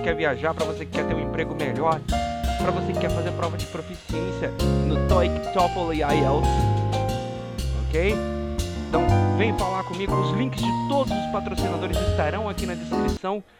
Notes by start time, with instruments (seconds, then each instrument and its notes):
Already playing: grand piano G#4 F5
0.09 upright bass F2, brush sweep, kick
0.59 grand piano G#4 D#5, snare, hi-hat pedal
0.76 snare
0.92 snare
0.94 grand piano G#3 C4 D4 F4 D5, snare
1.09 upright bass A#1, brush sweep, kick
1.59 grand piano G#3 C4 D4 F4, hi-hat pedal
1.75 floor tom
1.91 mid tom
2.08 upright bass D#2, kick, crash
2.12 grand piano D5 F5
2.43 kick, crash
2.48 grand piano F5
2.58 upright bass F2, grand piano D3 G3 A#3 F4, hi-hat pedal
2.94 grand piano D#5, ride
2.98 grand piano G4
3.09 upright bass G2, kick, ride
3.26 snare
3.42 snare
3.59 upright bass F2, kick, hi-hat pedal, ride
3.93 muted upright bass stroke, ride
4.08 upright bass A#1, kick, ride
4.13 grand piano C#4 A#4
4.59 upright bass C#2, grand piano G#3 C#4 F4 C5, kick, hi-hat pedal, ride
4.95 grand piano C#5
5.09 upright bass D#2, grand piano G4 D#5, ride
5.43 grand piano F5, muted upright bass stroke, ride
5.59 upright bass A#1, grand piano G5, kick, snare, hi-hat pedal, ride
5.94 kick, ride
6.08 upright bass C2, grand piano G3 A#3 C4 F4 C5 G#5, kick, ride
6.43 grand piano G#5, kick, crash
6.58 upright bass G#1, hi-hat pedal
6.76 snare
6.92 grand piano C5 G5, snare, ride
7.08 upright bass A#1, kick, ride
7.58 upright bass C2, kick, hi-hat pedal, ride
7.93 ride
8.08 upright bass D2, grand piano F4 D5, kick, ride
8.58 upright bass F2, kick, hi-hat pedal, ride
8.74 upright bass D2
8.91 upright bass C2, grand piano B3 D4 D#4 F4, ride
8.95 grand piano F5
9.08 upright bass G2, grand piano B4 G5, ride
9.47 grand piano G#5
9.58 upright bass B2, kick, hi-hat pedal, ride
9.62 grand piano B5
9.93 snare
10.08 upright bass C3, grand piano A#3 D4 D#4 G4, kick, ride
10.12 grand piano D#5 C6
10.57 upright bass A#2, kick, hi-hat pedal, ride
10.63 grand piano A#5
10.92 ride
11.07 upright bass D#2, grand piano D#5, kick, ride
11.11 grand piano G5
11.57 upright bass G2, grand piano A#3 D4 D#4 G4, kick, hi-hat pedal, ride
11.63 grand piano F5
11.92 grand piano G#4 D#5, kick, crash
12.07 upright bass F2
12.57 upright bass D#2, kick, hi-hat pedal, ride
12.91 grand piano G#3 B3 D4 F#4, ride
13.08 upright bass E2, kick, ride